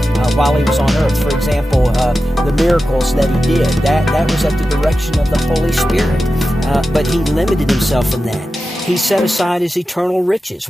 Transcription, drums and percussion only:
0.03 closed hi-hat
0.15 closed hi-hat, muted conga
0.24 closed hi-hat
0.28 closed hi-hat
0.31 closed hi-hat
0.45 closed hi-hat, muted conga
0.67 closed hi-hat, muted conga
0.80 high conga
0.88 snare, closed hi-hat
1.00 muted conga, high conga, low conga
1.09 closed hi-hat
1.22 muted conga
1.30 closed hi-hat
1.43 high conga
1.51 kick, closed hi-hat, muted conga
1.73 kick, closed hi-hat
1.85 closed hi-hat
1.95 closed hi-hat, muted conga
1.99 closed hi-hat
2.02 closed hi-hat
2.15 closed hi-hat, muted conga
2.37 closed hi-hat
2.49 muted conga
2.58 snare, closed hi-hat
2.70 muted conga, low conga
2.79 closed hi-hat
3.01 closed hi-hat, muted conga
3.22 closed hi-hat, muted conga
3.34 high conga
3.43 closed hi-hat
3.56 closed hi-hat, muted conga
3.65 closed hi-hat
3.69 closed hi-hat
3.72 closed hi-hat
3.77 muted conga
3.86 closed hi-hat
4.08 closed hi-hat, muted conga
4.19 high conga
4.29 snare, closed hi-hat, muted conga
4.41 high conga, low conga
4.50 closed hi-hat
4.63 muted conga
4.71 closed hi-hat
4.83 muted conga, high conga
4.92 kick, closed hi-hat
5.13 kick, closed hi-hat, muted conga
5.26 closed hi-hat
5.35 closed hi-hat, muted conga
5.39 closed hi-hat
5.42 closed hi-hat
5.56 closed hi-hat
5.69 muted conga
5.77 closed hi-hat
5.90 muted conga
5.98 snare, closed hi-hat
6.10 low conga
6.20 closed hi-hat, muted conga
6.41 closed hi-hat, muted conga
6.62 closed hi-hat
6.75 muted conga, high conga
6.84 closed hi-hat
6.95 closed hi-hat, muted conga
7.05 closed hi-hat
7.09 closed hi-hat
7.12 closed hi-hat
7.26 closed hi-hat, muted conga
7.48 closed hi-hat, muted conga
7.59 high conga
7.69 snare, closed hi-hat
7.81 muted conga, high conga, low conga
7.90 closed hi-hat
8.01 muted conga
8.11 closed hi-hat
8.24 high conga
8.33 closed hi-hat, muted conga, low conga
8.54 closed hi-hat
8.75 closed hi-hat
8.79 closed hi-hat
8.82 closed hi-hat
8.96 closed hi-hat
9.18 closed hi-hat
9.39 closed hi-hat

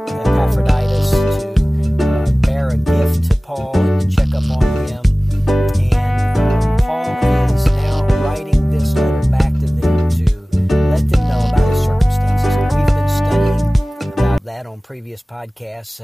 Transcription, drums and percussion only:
0.07 cross-stick, closed hi-hat, cabasa
0.25 closed hi-hat, cabasa
0.52 closed hi-hat, cabasa
0.69 kick, cross-stick, closed hi-hat, cabasa, long guiro
0.95 closed hi-hat, cabasa
1.13 kick, open hi-hat, cabasa
1.39 closed hi-hat, cabasa
1.57 kick, closed hi-hat, cabasa
1.83 closed hi-hat, cabasa
2.00 cross-stick, closed hi-hat, cabasa
2.26 closed hi-hat, cabasa
2.43 kick, cross-stick, closed hi-hat, cabasa
2.70 closed hi-hat, cabasa
2.86 closed hi-hat, cabasa
3.13 closed hi-hat, cabasa
3.31 kick, closed hi-hat, cabasa
3.56 closed hi-hat, cabasa
3.74 closed hi-hat, cabasa
4.00 closed hi-hat, cabasa
4.17 kick, cross-stick, closed hi-hat, cabasa, long guiro
4.43 closed hi-hat, cabasa
4.61 kick, open hi-hat, cabasa
4.87 closed hi-hat, cabasa
5.04 kick, closed hi-hat, cabasa
5.31 closed hi-hat, cabasa
5.48 closed hi-hat, cabasa
5.74 closed hi-hat, cabasa
5.92 kick, cross-stick, closed hi-hat, cabasa
6.18 closed hi-hat, cabasa
6.35 closed hi-hat, cabasa
6.61 closed hi-hat, cabasa
6.78 kick, closed hi-hat, cabasa
7.04 closed hi-hat, cabasa
7.21 closed hi-hat, cabasa
7.48 closed hi-hat, cabasa
7.66 kick, cross-stick, closed hi-hat, cabasa, long guiro
7.92 closed hi-hat, cabasa
8.10 kick, open hi-hat, cabasa
8.36 closed hi-hat, cabasa
8.53 kick, closed hi-hat, cabasa
8.79 closed hi-hat, cabasa
8.96 cross-stick, closed hi-hat, cabasa
9.22 closed hi-hat, cabasa
9.40 kick, cross-stick, closed hi-hat, cabasa
9.67 closed hi-hat, cabasa
9.82 closed hi-hat, cabasa
10.10 closed hi-hat, cabasa
10.27 kick, closed hi-hat, cabasa
10.52 closed hi-hat, cabasa
10.70 closed hi-hat, cabasa
10.96 closed hi-hat, cabasa
11.13 kick, cross-stick, closed hi-hat, cabasa, long guiro
11.40 closed hi-hat, cabasa
11.57 kick, open hi-hat, cabasa
11.84 closed hi-hat, cabasa
12.01 kick, closed hi-hat, cabasa
12.27 closed hi-hat, cabasa
12.44 closed hi-hat, cabasa
12.70 closed hi-hat, cabasa
12.88 kick, cross-stick, closed hi-hat, cabasa
13.15 closed hi-hat, cabasa
13.31 closed hi-hat, cabasa
13.58 closed hi-hat, cabasa
13.75 kick, closed hi-hat, cabasa
14.00 cross-stick, closed hi-hat, cabasa
14.18 closed hi-hat, cabasa

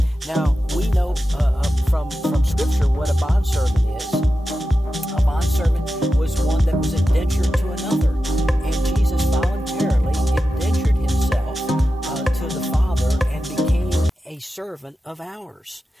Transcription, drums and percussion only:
0.21 open hi-hat, shekere
0.34 shekere
0.45 kick, high tom, shekere
0.69 open hi-hat, shekere
0.81 high tom, shekere
0.93 kick, shekere
1.16 open hi-hat, shekere
1.29 high tom, shekere
1.40 kick, shekere
1.64 mid tom, open hi-hat, high tom, shekere
1.77 shekere
1.87 kick, shekere
2.11 open hi-hat, high tom, shekere
2.24 shekere
2.34 kick, shekere
2.47 mid tom, high tom
2.58 open hi-hat, shekere
2.71 shekere
2.82 kick, shekere
2.95 mid tom, high tom
3.05 open hi-hat, shekere
3.18 shekere
3.29 kick, high tom, shekere
3.52 mid tom, open hi-hat, shekere
3.66 shekere
3.76 kick, high tom, shekere
4.00 open hi-hat, shekere
4.12 high tom, shekere
4.23 kick, shekere
4.47 open hi-hat, shekere
4.60 high tom, shekere
4.71 kick, shekere
4.94 open hi-hat, high tom, shekere
5.07 shekere
5.18 kick, shekere
5.41 mid tom, open hi-hat, high tom, shekere
5.54 shekere
5.64 kick, shekere
5.78 high tom
5.88 open hi-hat, shekere
6.02 shekere
6.12 kick, shekere
6.26 mid tom, high tom
6.36 open hi-hat, shekere
6.49 shekere
6.59 kick, high tom, shekere
6.73 mid tom
6.83 open hi-hat, shekere
6.97 shekere
7.07 kick, closed hi-hat, shekere
7.20 high tom
7.30 mid tom, open hi-hat, shekere
7.43 closed hi-hat, shekere
7.54 kick, cross-stick, closed hi-hat, high tom, shekere
7.78 open hi-hat, shekere
7.91 closed hi-hat, shekere
8.01 kick, closed hi-hat, high tom, shekere
8.25 open hi-hat, shekere
8.38 closed hi-hat, high tom, shekere
8.48 kick, cross-stick, closed hi-hat, shekere
8.72 open hi-hat, shekere
8.85 closed hi-hat, high tom, shekere
8.96 kick, closed hi-hat, shekere
9.19 mid tom, open hi-hat, high tom, shekere
9.32 closed hi-hat, shekere
9.43 kick, cross-stick, closed hi-hat, shekere
9.67 open hi-hat, high tom, shekere
9.79 closed hi-hat, shekere
9.90 kick, closed hi-hat, shekere
10.04 mid tom, high tom
10.14 open hi-hat, shekere
10.27 closed hi-hat, shekere
10.37 kick, cross-stick, closed hi-hat, shekere
10.51 mid tom, high tom
10.61 open hi-hat, shekere
10.74 closed hi-hat, shekere
10.85 kick, closed hi-hat, high tom, shekere
11.08 mid tom, open hi-hat, shekere
11.21 closed hi-hat, shekere
11.32 kick, cross-stick, closed hi-hat, high tom, shekere
11.56 open hi-hat, shekere
11.69 closed hi-hat, high tom, shekere
11.79 kick, closed hi-hat, shekere
12.03 open hi-hat, shekere
12.16 closed hi-hat, high tom, shekere
12.26 kick, cross-stick, closed hi-hat, shekere
12.50 open hi-hat, high tom, shekere
12.63 closed hi-hat, shekere
12.74 kick, closed hi-hat, shekere
12.97 mid tom, open hi-hat, high tom, shekere
13.10 closed hi-hat, shekere
13.21 kick, cross-stick, closed hi-hat, shekere
13.34 high tom
13.44 open hi-hat, shekere
13.58 closed hi-hat, shekere
13.68 kick, closed hi-hat, shekere
13.81 mid tom, high tom
13.92 open hi-hat, shekere
14.04 open hi-hat, shekere

